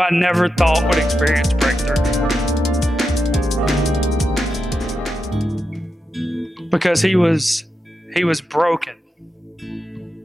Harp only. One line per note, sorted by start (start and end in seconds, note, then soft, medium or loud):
0.58 1.61 F4 medium
0.75 1.79 D4 medium
1.10 2.13 C4 medium
1.27 2.30 A#3 medium
1.62 2.65 F4 medium
1.79 2.82 D4 medium
2.13 3.16 C4 medium
2.31 4.20 A#3 medium
2.65 5.17 F4 medium
2.82 3.74 D4 medium
3.17 3.85 C4 medium
3.34 4.36 G#3 medium
3.68 4.72 D#4 medium
3.86 4.89 C4 medium
4.20 5.23 A#3 medium
4.37 5.40 G#3 medium
4.72 5.75 D#4 medium
4.89 5.92 C4 medium
5.24 8.45 A#3 medium
5.41 6.15 G#3 medium
5.75 8.46 D#4 medium
5.93 8.93 C4 medium